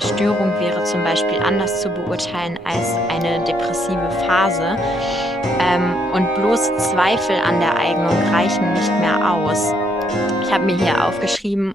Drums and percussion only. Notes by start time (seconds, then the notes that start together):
0.04 frame drum
1.39 frame drum
2.06 frame drum
2.40 frame drum
2.74 frame drum
4.11 frame drum
4.77 frame drum
5.11 frame drum
5.44 frame drum
6.78 frame drum
7.45 frame drum
7.77 frame drum
8.11 frame drum
9.46 frame drum
10.13 frame drum
10.48 frame drum
10.81 frame drum